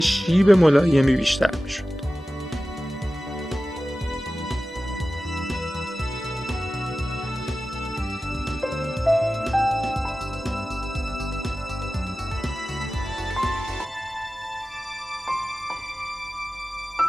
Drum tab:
HH |xxxxxxxxxx-xxxxx|xxxxxxxxxx-xxxxx|xxxxxxxxxx-xxxxx|xxxxxxxxxx-xxxxx|
TB |----------------|----------------|----------------|----------------|
SD |----o-------o---|----o-------o---|----o-------o---|----o-------o---|
BD |o---o---o---o---|o---o---o---o---|o---o---o---o---|o---o---o---o---|

HH |xxxxxxxxxx-xxxxx|xxxxxxxxxxxxxxxx|xxxxxxxxxxxxxxxx|
TB |----------------|xxxxxxxxxxxxxxxx|xxxxxxxxxxxxxxxx|
SD |----o-------o--o|----o-------o---|----o-------o---|
BD |o--oo---o---o---|o---o---o---o---|o--oo---o---o---|